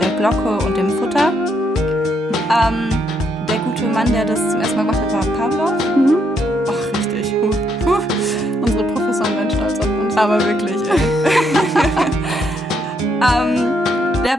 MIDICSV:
0, 0, Header, 1, 4, 480
1, 0, Start_track
1, 0, Key_signature, -4, "major"
1, 0, Tempo, 575816
1, 1469, Time_signature, 4, 2, 24, 8
1, 11893, End_track
2, 0, Start_track
2, 0, Title_t, "Alto flute"
2, 0, Program_c, 0, 73
2, 40, Note_on_c, 0, 63, 81
2, 507, Note_off_c, 0, 63, 0
2, 512, Note_on_c, 0, 67, 83
2, 886, Note_on_c, 0, 65, 73
2, 899, Note_off_c, 0, 67, 0
2, 1236, Note_on_c, 0, 67, 80
2, 1249, Note_off_c, 0, 65, 0
2, 1464, Note_on_c, 0, 70, 93
2, 1476, Note_off_c, 0, 67, 0
2, 1947, Note_off_c, 0, 70, 0
2, 3151, Note_on_c, 0, 61, 70
2, 3386, Note_on_c, 0, 63, 82
2, 3399, Note_off_c, 0, 61, 0
2, 3631, Note_on_c, 0, 65, 85
2, 3644, Note_off_c, 0, 63, 0
2, 3877, Note_on_c, 0, 63, 80
2, 3889, Note_off_c, 0, 65, 0
2, 4353, Note_off_c, 0, 63, 0
2, 4367, Note_on_c, 0, 67, 86
2, 4741, Note_on_c, 0, 65, 76
2, 4753, Note_off_c, 0, 67, 0
2, 5083, Note_on_c, 0, 67, 76
2, 5095, Note_off_c, 0, 65, 0
2, 5316, Note_off_c, 0, 67, 0
2, 5324, Note_on_c, 0, 70, 94
2, 5763, Note_off_c, 0, 70, 0
2, 6997, Note_on_c, 0, 61, 61
2, 7217, Note_off_c, 0, 61, 0
2, 7232, Note_on_c, 0, 63, 80
2, 7454, Note_off_c, 0, 63, 0
2, 7479, Note_on_c, 0, 65, 75
2, 7697, Note_off_c, 0, 65, 0
2, 7715, Note_on_c, 0, 63, 83
2, 8197, Note_on_c, 0, 67, 83
2, 8210, Note_off_c, 0, 63, 0
2, 8561, Note_off_c, 0, 67, 0
2, 8566, Note_on_c, 0, 65, 79
2, 8888, Note_off_c, 0, 65, 0
2, 8919, Note_on_c, 0, 67, 74
2, 9138, Note_off_c, 0, 67, 0
2, 9162, Note_on_c, 0, 70, 93
2, 9602, Note_off_c, 0, 70, 0
2, 10828, Note_on_c, 0, 61, 64
2, 11052, Note_off_c, 0, 61, 0
2, 11071, Note_on_c, 0, 63, 86
2, 11309, Note_on_c, 0, 65, 96
2, 11322, Note_off_c, 0, 63, 0
2, 11893, Note_off_c, 0, 65, 0
2, 11893, End_track
3, 0, Start_track
3, 0, Title_t, "Steel-string acoustic guitar"
3, 0, Program_c, 1, 25
3, 0, Note_on_c, 1, 56, 65
3, 0, Note_on_c, 1, 63, 49
3, 0, Note_on_c, 1, 68, 51
3, 17, Note_on_c, 1, 60, 59
3, 254, Note_off_c, 1, 68, 0
3, 257, Note_on_c, 1, 67, 50
3, 487, Note_off_c, 1, 56, 0
3, 497, Note_on_c, 1, 56, 71
3, 735, Note_off_c, 1, 63, 0
3, 738, Note_on_c, 1, 63, 55
3, 976, Note_off_c, 1, 60, 0
3, 986, Note_on_c, 1, 60, 61
3, 1469, Note_on_c, 1, 51, 66
3, 1516, Note_off_c, 1, 56, 0
3, 1520, Note_off_c, 1, 60, 0
3, 1704, Note_off_c, 1, 63, 0
3, 1707, Note_on_c, 1, 63, 52
3, 1948, Note_on_c, 1, 53, 62
3, 1973, Note_off_c, 1, 67, 0
3, 2187, Note_on_c, 1, 67, 57
3, 2425, Note_off_c, 1, 51, 0
3, 2428, Note_on_c, 1, 51, 73
3, 2668, Note_off_c, 1, 63, 0
3, 2672, Note_on_c, 1, 63, 53
3, 2894, Note_off_c, 1, 53, 0
3, 2904, Note_on_c, 1, 53, 62
3, 3147, Note_off_c, 1, 53, 0
3, 3151, Note_on_c, 1, 56, 69
3, 3381, Note_off_c, 1, 56, 0
3, 3384, Note_on_c, 1, 56, 68
3, 3409, Note_off_c, 1, 67, 0
3, 3624, Note_off_c, 1, 63, 0
3, 3628, Note_on_c, 1, 63, 48
3, 3873, Note_on_c, 1, 60, 60
3, 4113, Note_on_c, 1, 67, 59
3, 4346, Note_off_c, 1, 56, 0
3, 4350, Note_on_c, 1, 56, 70
3, 4584, Note_off_c, 1, 63, 0
3, 4594, Note_on_c, 1, 63, 54
3, 4827, Note_off_c, 1, 60, 0
3, 4831, Note_on_c, 1, 60, 61
3, 5306, Note_off_c, 1, 51, 0
3, 5309, Note_on_c, 1, 49, 70
3, 5364, Note_off_c, 1, 63, 0
3, 5364, Note_off_c, 1, 67, 0
3, 5557, Note_on_c, 1, 65, 56
3, 5785, Note_off_c, 1, 56, 0
3, 5788, Note_on_c, 1, 56, 60
3, 6028, Note_on_c, 1, 68, 56
3, 6255, Note_off_c, 1, 49, 0
3, 6265, Note_on_c, 1, 49, 70
3, 6290, Note_off_c, 1, 60, 0
3, 6497, Note_off_c, 1, 65, 0
3, 6507, Note_on_c, 1, 65, 50
3, 6745, Note_off_c, 1, 56, 0
3, 6749, Note_on_c, 1, 56, 59
3, 7220, Note_off_c, 1, 56, 0
3, 7224, Note_on_c, 1, 56, 71
3, 7280, Note_off_c, 1, 49, 0
3, 7281, Note_off_c, 1, 65, 0
3, 7469, Note_on_c, 1, 63, 50
3, 7709, Note_on_c, 1, 60, 61
3, 7946, Note_off_c, 1, 68, 0
3, 7949, Note_on_c, 1, 67, 54
3, 8182, Note_off_c, 1, 56, 0
3, 8192, Note_on_c, 1, 56, 74
3, 8429, Note_off_c, 1, 63, 0
3, 8433, Note_on_c, 1, 63, 49
3, 8665, Note_off_c, 1, 60, 0
3, 8675, Note_on_c, 1, 60, 57
3, 9156, Note_on_c, 1, 51, 74
3, 9203, Note_off_c, 1, 56, 0
3, 9205, Note_off_c, 1, 60, 0
3, 9394, Note_off_c, 1, 63, 0
3, 9398, Note_on_c, 1, 63, 50
3, 9631, Note_on_c, 1, 53, 57
3, 9656, Note_off_c, 1, 67, 0
3, 9871, Note_on_c, 1, 67, 56
3, 10109, Note_off_c, 1, 51, 0
3, 10112, Note_on_c, 1, 51, 66
3, 10354, Note_off_c, 1, 63, 0
3, 10357, Note_on_c, 1, 63, 52
3, 10578, Note_off_c, 1, 53, 0
3, 10588, Note_on_c, 1, 53, 59
3, 10826, Note_off_c, 1, 53, 0
3, 10830, Note_on_c, 1, 56, 70
3, 11068, Note_off_c, 1, 56, 0
3, 11071, Note_on_c, 1, 56, 66
3, 11096, Note_off_c, 1, 67, 0
3, 11300, Note_off_c, 1, 63, 0
3, 11304, Note_on_c, 1, 63, 57
3, 11551, Note_on_c, 1, 60, 64
3, 11791, Note_on_c, 1, 67, 62
3, 11893, Note_off_c, 1, 51, 0
3, 11893, Note_off_c, 1, 56, 0
3, 11893, Note_off_c, 1, 60, 0
3, 11893, Note_off_c, 1, 63, 0
3, 11893, Note_off_c, 1, 67, 0
3, 11893, End_track
4, 0, Start_track
4, 0, Title_t, "Drums"
4, 18, Note_on_c, 9, 38, 80
4, 20, Note_on_c, 9, 82, 61
4, 102, Note_off_c, 9, 38, 0
4, 103, Note_off_c, 9, 82, 0
4, 263, Note_on_c, 9, 36, 83
4, 268, Note_on_c, 9, 82, 39
4, 346, Note_off_c, 9, 36, 0
4, 352, Note_off_c, 9, 82, 0
4, 501, Note_on_c, 9, 82, 70
4, 505, Note_on_c, 9, 36, 70
4, 584, Note_off_c, 9, 82, 0
4, 588, Note_off_c, 9, 36, 0
4, 750, Note_on_c, 9, 82, 38
4, 833, Note_off_c, 9, 82, 0
4, 983, Note_on_c, 9, 38, 82
4, 983, Note_on_c, 9, 82, 61
4, 1066, Note_off_c, 9, 82, 0
4, 1067, Note_off_c, 9, 38, 0
4, 1220, Note_on_c, 9, 82, 46
4, 1304, Note_off_c, 9, 82, 0
4, 1466, Note_on_c, 9, 36, 91
4, 1467, Note_on_c, 9, 82, 68
4, 1549, Note_off_c, 9, 36, 0
4, 1551, Note_off_c, 9, 82, 0
4, 1709, Note_on_c, 9, 82, 44
4, 1792, Note_off_c, 9, 82, 0
4, 1946, Note_on_c, 9, 38, 83
4, 1948, Note_on_c, 9, 82, 60
4, 2030, Note_off_c, 9, 38, 0
4, 2031, Note_off_c, 9, 82, 0
4, 2186, Note_on_c, 9, 36, 85
4, 2194, Note_on_c, 9, 82, 42
4, 2270, Note_off_c, 9, 36, 0
4, 2277, Note_off_c, 9, 82, 0
4, 2425, Note_on_c, 9, 82, 68
4, 2428, Note_on_c, 9, 36, 70
4, 2509, Note_off_c, 9, 82, 0
4, 2511, Note_off_c, 9, 36, 0
4, 2563, Note_on_c, 9, 38, 30
4, 2647, Note_off_c, 9, 38, 0
4, 2668, Note_on_c, 9, 36, 72
4, 2670, Note_on_c, 9, 82, 38
4, 2751, Note_off_c, 9, 36, 0
4, 2754, Note_off_c, 9, 82, 0
4, 2905, Note_on_c, 9, 82, 57
4, 2906, Note_on_c, 9, 38, 85
4, 2988, Note_off_c, 9, 82, 0
4, 2989, Note_off_c, 9, 38, 0
4, 3142, Note_on_c, 9, 82, 46
4, 3225, Note_off_c, 9, 82, 0
4, 3279, Note_on_c, 9, 82, 38
4, 3362, Note_off_c, 9, 82, 0
4, 3387, Note_on_c, 9, 82, 62
4, 3388, Note_on_c, 9, 36, 85
4, 3470, Note_off_c, 9, 82, 0
4, 3471, Note_off_c, 9, 36, 0
4, 3631, Note_on_c, 9, 82, 47
4, 3714, Note_off_c, 9, 82, 0
4, 3865, Note_on_c, 9, 38, 81
4, 3867, Note_on_c, 9, 82, 63
4, 3949, Note_off_c, 9, 38, 0
4, 3950, Note_off_c, 9, 82, 0
4, 4108, Note_on_c, 9, 36, 83
4, 4113, Note_on_c, 9, 82, 45
4, 4191, Note_off_c, 9, 36, 0
4, 4196, Note_off_c, 9, 82, 0
4, 4244, Note_on_c, 9, 82, 50
4, 4327, Note_off_c, 9, 82, 0
4, 4349, Note_on_c, 9, 82, 70
4, 4350, Note_on_c, 9, 36, 67
4, 4432, Note_off_c, 9, 82, 0
4, 4433, Note_off_c, 9, 36, 0
4, 4595, Note_on_c, 9, 82, 39
4, 4679, Note_off_c, 9, 82, 0
4, 4722, Note_on_c, 9, 82, 50
4, 4806, Note_off_c, 9, 82, 0
4, 4830, Note_on_c, 9, 38, 79
4, 4830, Note_on_c, 9, 82, 63
4, 4913, Note_off_c, 9, 82, 0
4, 4914, Note_off_c, 9, 38, 0
4, 5064, Note_on_c, 9, 82, 48
4, 5147, Note_off_c, 9, 82, 0
4, 5307, Note_on_c, 9, 82, 61
4, 5309, Note_on_c, 9, 36, 85
4, 5390, Note_off_c, 9, 82, 0
4, 5393, Note_off_c, 9, 36, 0
4, 5550, Note_on_c, 9, 82, 44
4, 5633, Note_off_c, 9, 82, 0
4, 5676, Note_on_c, 9, 82, 42
4, 5759, Note_off_c, 9, 82, 0
4, 5786, Note_on_c, 9, 38, 87
4, 5787, Note_on_c, 9, 82, 66
4, 5869, Note_off_c, 9, 38, 0
4, 5870, Note_off_c, 9, 82, 0
4, 6038, Note_on_c, 9, 82, 41
4, 6122, Note_off_c, 9, 82, 0
4, 6268, Note_on_c, 9, 82, 73
4, 6269, Note_on_c, 9, 36, 74
4, 6352, Note_off_c, 9, 82, 0
4, 6353, Note_off_c, 9, 36, 0
4, 6400, Note_on_c, 9, 38, 28
4, 6484, Note_off_c, 9, 38, 0
4, 6509, Note_on_c, 9, 36, 72
4, 6513, Note_on_c, 9, 82, 38
4, 6592, Note_off_c, 9, 36, 0
4, 6597, Note_off_c, 9, 82, 0
4, 6747, Note_on_c, 9, 82, 58
4, 6748, Note_on_c, 9, 38, 79
4, 6831, Note_off_c, 9, 82, 0
4, 6832, Note_off_c, 9, 38, 0
4, 6985, Note_on_c, 9, 82, 46
4, 7069, Note_off_c, 9, 82, 0
4, 7228, Note_on_c, 9, 36, 95
4, 7228, Note_on_c, 9, 82, 65
4, 7311, Note_off_c, 9, 36, 0
4, 7311, Note_off_c, 9, 82, 0
4, 7466, Note_on_c, 9, 82, 46
4, 7550, Note_off_c, 9, 82, 0
4, 7702, Note_on_c, 9, 38, 88
4, 7703, Note_on_c, 9, 82, 67
4, 7785, Note_off_c, 9, 38, 0
4, 7786, Note_off_c, 9, 82, 0
4, 7945, Note_on_c, 9, 36, 81
4, 7953, Note_on_c, 9, 82, 43
4, 8028, Note_off_c, 9, 36, 0
4, 8036, Note_off_c, 9, 82, 0
4, 8077, Note_on_c, 9, 82, 56
4, 8161, Note_off_c, 9, 82, 0
4, 8184, Note_on_c, 9, 82, 64
4, 8186, Note_on_c, 9, 36, 76
4, 8267, Note_off_c, 9, 82, 0
4, 8269, Note_off_c, 9, 36, 0
4, 8429, Note_on_c, 9, 82, 40
4, 8512, Note_off_c, 9, 82, 0
4, 8664, Note_on_c, 9, 82, 63
4, 8665, Note_on_c, 9, 38, 79
4, 8748, Note_off_c, 9, 82, 0
4, 8749, Note_off_c, 9, 38, 0
4, 8896, Note_on_c, 9, 82, 47
4, 8980, Note_off_c, 9, 82, 0
4, 9036, Note_on_c, 9, 82, 40
4, 9120, Note_off_c, 9, 82, 0
4, 9143, Note_on_c, 9, 82, 60
4, 9145, Note_on_c, 9, 36, 94
4, 9227, Note_off_c, 9, 82, 0
4, 9228, Note_off_c, 9, 36, 0
4, 9384, Note_on_c, 9, 82, 46
4, 9467, Note_off_c, 9, 82, 0
4, 9620, Note_on_c, 9, 38, 92
4, 9621, Note_on_c, 9, 82, 67
4, 9703, Note_off_c, 9, 38, 0
4, 9705, Note_off_c, 9, 82, 0
4, 9864, Note_on_c, 9, 36, 89
4, 9868, Note_on_c, 9, 82, 43
4, 9947, Note_off_c, 9, 36, 0
4, 9951, Note_off_c, 9, 82, 0
4, 9994, Note_on_c, 9, 82, 52
4, 10077, Note_off_c, 9, 82, 0
4, 10101, Note_on_c, 9, 82, 67
4, 10105, Note_on_c, 9, 36, 74
4, 10185, Note_off_c, 9, 82, 0
4, 10189, Note_off_c, 9, 36, 0
4, 10238, Note_on_c, 9, 38, 29
4, 10322, Note_off_c, 9, 38, 0
4, 10347, Note_on_c, 9, 36, 74
4, 10349, Note_on_c, 9, 82, 42
4, 10430, Note_off_c, 9, 36, 0
4, 10432, Note_off_c, 9, 82, 0
4, 10476, Note_on_c, 9, 82, 50
4, 10560, Note_off_c, 9, 82, 0
4, 10587, Note_on_c, 9, 82, 66
4, 10588, Note_on_c, 9, 38, 81
4, 10671, Note_off_c, 9, 38, 0
4, 10671, Note_off_c, 9, 82, 0
4, 10826, Note_on_c, 9, 82, 43
4, 10909, Note_off_c, 9, 82, 0
4, 11070, Note_on_c, 9, 36, 89
4, 11072, Note_on_c, 9, 82, 64
4, 11154, Note_off_c, 9, 36, 0
4, 11155, Note_off_c, 9, 82, 0
4, 11313, Note_on_c, 9, 82, 50
4, 11397, Note_off_c, 9, 82, 0
4, 11549, Note_on_c, 9, 38, 95
4, 11551, Note_on_c, 9, 82, 66
4, 11633, Note_off_c, 9, 38, 0
4, 11634, Note_off_c, 9, 82, 0
4, 11789, Note_on_c, 9, 36, 83
4, 11794, Note_on_c, 9, 82, 45
4, 11873, Note_off_c, 9, 36, 0
4, 11877, Note_off_c, 9, 82, 0
4, 11893, End_track
0, 0, End_of_file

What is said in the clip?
der Glocke und dem Futter. Ähm, der gute Mann, der das zum ersten Mal gemacht hat, war Pavlov. Mhm. Ach, richtig. Huh. Huh. Unsere Professoren werden stolz auf uns. Aber wirklich, ey. ähm, der